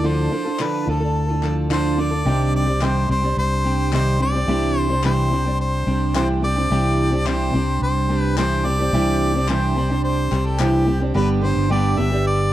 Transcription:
Already playing: D2
0.04 D3 F3 D4 F4 A4 C5
0.31 F3 D4 F4 A4
0.45 D4 F4 A4
0.59 D3 F3 D4 F4 A4 B4, clap
0.87 D2 F3 D4 F4 A4
1.00 D4 F4 A4
1.28 D4 F4 A4
1.42 F3 D4 F4 A4, clap
1.69 D3 F3 D4 F4 A4 C5, clap
1.97 F3 D4 F4 A4 D5
2.11 D4 F4 A4
2.25 C2 C3 D#3 G3 C4 D4 G4
2.56 D5
2.67 G3 C4 D4 G4
2.81 C3 D#3 G3 C4 D4 G4 C5, clap
3.09 C2 G3 C4 D4 G4 C5
3.23 G3 C4 D4 G4
3.37 C2 C5
3.64 G3 C4 D4 G4
3.92 C3 D#3 G3 C4 D4 G4 C5, clap
4.20 G3 C4 D4 G4 D5
4.34 G3 C4 D4 G4
4.47 C2 C3 E3 G3 C4 D4 G4
4.79 C5
4.89 G3 C4 D4 G4
5.04 C3 E3 G3 C4 D4 G4 C5, clap
5.31 G3 C4 D4 G4
5.45 G3 C4 D4 G4
5.61 C5
5.86 C2 G3 C4 D4 G4
6.14 C3 E3 G3 C4 D4 G4 C5, clap
6.42 G3 C4 D4 G4 D5
6.57 G3 C4 D4 G4
6.70 C2 C3 E3 G3 C4 D4 G4
7.12 G3 C4 D4 G4
7.26 C3 E3 G3 C4 D4 G4 C5, clap
7.53 C2 G3 C4 D4 G4
7.82 C2 C5
8.09 G3 C4 D4 G4
8.20 B4
8.37 C3 E3 G3 C4 D4 G4 C5, clap
8.65 G3 C4 D4 G4 D5
8.79 G3 C4 D4 G4
8.93 C2 C3 E3 G3 C4 D4 G4
9.34 G3 C4 D4 G4
9.48 C3 E3 G3 C4 D4 G4 C5, clap
9.76 G3 C4 D4 G4
9.90 G3 C4 D4 G4
10.04 C5
10.31 C2 G3 C4 D4 G4, clap
10.46 A4
10.59 C3 E3 G3 C4 D4 G4, clap
10.86 G3 C4 D4 G4
11.00 G3 C4 D4 G4
11.14 G1 G2 D3 G3 B3 D4 G4 B4
11.41 G3 B3 D4 G4 C5
11.57 G1
11.70 G2 D3 G3 B3 D4 G4 D5
11.97 G1 G3 B3 D4 G4 E5
12.11 G3 B3 D4 G4
12.27 D5

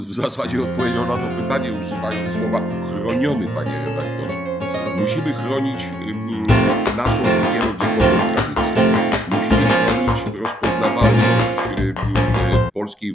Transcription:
0.43 F2
0.62 F3
0.79 F4
1.01 D#4
1.15 F#4
1.19 C3
1.30 F4
1.39 A3
1.58 F3
1.73 D#4
1.91 F2 C#4
2.11 F3 D#4
2.25 F4
2.34 A3
2.52 D#4
2.70 C3
3.09 F3
3.28 A3
3.46 A#2
3.66 C#4
3.86 A4
4.00 F4 C5
4.23 F2
4.29 C#5
4.45 C5
4.60 C#4 C#5
4.74 D#5
4.80 F4
4.86 C#5
4.97 A#2 C5
5.11 F4
5.18 C#4
5.38 C#4
5.56 C#4
5.74 F2
5.93 C#5
6.13 A2
6.32 F#2
6.48 F2 C3 D#3 A3 C4 F4, cajon bass
6.68 D#3 A3 C4 F4
6.86 muted nylon-string guitar stroke, cajon slap, clap
7.06 D#3 A3 C4 F4, cajon bass
7.24 F2 C3 D#3 A3 C4 F4
7.43 D#3 A3 C4 F4
7.61 muted nylon-string guitar stroke, cajon slap, clap
7.81 D#3 A3 C4 F4
8.00 F2 C3 D#3 A3 C4 F4, cajon bass, cajon slap
8.19 D#3 A3 C4 F4
8.38 muted nylon-string guitar stroke, cajon slap, clap
8.56 D#3 A3 C4 F4, cajon bass, cajon slap
8.75 F2 C3 D#3 A3 C4 F4
8.95 D#3 A3 C4 F4
9.12 muted nylon-string guitar stroke, cajon slap, clap
9.31 D#3 A3 C4 F4
9.50 A#2 F3 A#3 C#4 F4, cajon bass, cajon slap
9.55 F3 A#3 C#4 F4
9.60 F3 A#3 C#4 F4
9.64 F3 A#3 C#4 F4
9.69 A#2 F3 A#3 C#4 F4
9.88 A#3 C#4 F4, cajon slap, clap
10.07 cajon bass
10.26 muted nylon-string guitar stroke
10.63 F3 A#3 C#4 F4, cajon slap, clap
10.83 A#3 C#4 F4
11.01 A#2 F3 A#3 C#4 F4, cajon bass
11.07 F3 A#3 C#4 F4
11.13 F3 A#3 C#4 F4
11.17 A#2 A#3 C#4 F4
11.22 F3 A#3 C#4 F4
11.39 A#3 C#4 F4, cajon slap, clap
11.65 cajon slap
11.77 muted nylon-string guitar stroke, cajon bass
12.02 cajon bass
12.15 F3 A#3 C#4 F4, cajon bass, clap
12.28 cajon bass
12.34 A#3 C#4 F4
12.40 cajon bass
12.52 F2 C5, cajon bass

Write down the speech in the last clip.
zasadzie odpowiedział na to pytanie, używając słowa chroniony, panie redaktorze. Musimy chronić y, y, naszą wielowiekową tradycję. Musimy chronić rozpoznawalność y, y, polskiej